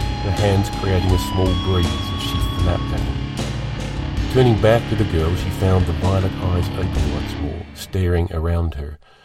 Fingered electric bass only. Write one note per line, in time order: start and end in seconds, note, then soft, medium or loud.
0.00 0.24 B1 medium
0.35 0.66 A#1 medium
0.72 1.02 G#1 medium
1.09 1.70 C#1 medium
1.83 2.14 F#1 loud
2.20 2.52 A#1 medium
2.59 3.23 B1 medium
3.37 3.70 A#1 medium
3.76 4.10 G#1 medium
4.17 6.81 C#1 medium
6.95 7.29 C#1 medium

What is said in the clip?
her hands creating a small breeze as she flapped at him. Turning back to the girl, she found the violet eyes open once more, staring around her,